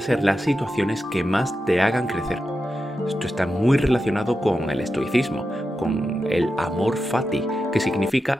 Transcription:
Already playing: kalimba G4
0.10 kalimba D3 D4 F5, ambient pad D3 A3 F4
0.47 kalimba A5
0.67 kalimba C6
0.83 kalimba D4
1.04 kalimba D6
1.39 kalimba G5 C6
1.76 kalimba D5
1.92 kalimba G5
2.12 kalimba D6
2.28 kalimba F5
2.48 kalimba C5
2.64 kalimba D5
2.95 ambient pad G3 A#3 D4, kalimba G3 A4
3.35 kalimba D5
3.55 kalimba F5
3.71 kalimba G3
3.91 kalimba G5
4.27 kalimba C5 F5
4.42 kalimba D3, ambient pad D3 A3 F4
4.63 kalimba D5
4.78 kalimba D4
4.98 kalimba D6
5.14 kalimba F5
5.34 kalimba C5
5.50 kalimba D5
5.85 kalimba A3, ambient pad A3 C4 E4
6.22 kalimba A4
6.42 kalimba A5
6.57 kalimba D5
6.77 kalimba A4
7.13 kalimba G4
7.29 kalimba D5
7.49 kalimba A5
7.65 kalimba D5
7.84 kalimba G5
8.00 kalimba D5

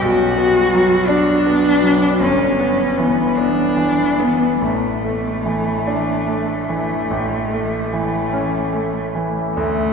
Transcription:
0.02 grand piano B1, cello F#4
0.38 grand piano B3
0.73 grand piano F#3
1.08 cello D4, grand piano D4
1.46 grand piano B3
1.83 grand piano F#3
2.20 grand piano G1, cello C#4
2.60 grand piano B3
2.97 grand piano E3, cello B3
3.35 grand piano B3, cello D4
3.77 grand piano E3
4.19 grand piano B3, cello B3
4.61 grand piano A1, cello A3
5.04 grand piano A3
5.46 grand piano E3
5.87 grand piano D4
6.28 grand piano A3
6.69 grand piano E3
7.11 grand piano A1
7.53 grand piano A3
7.93 grand piano E3
8.32 grand piano C#4
8.73 grand piano A3
9.15 grand piano E3
9.57 grand piano D2, cello A3

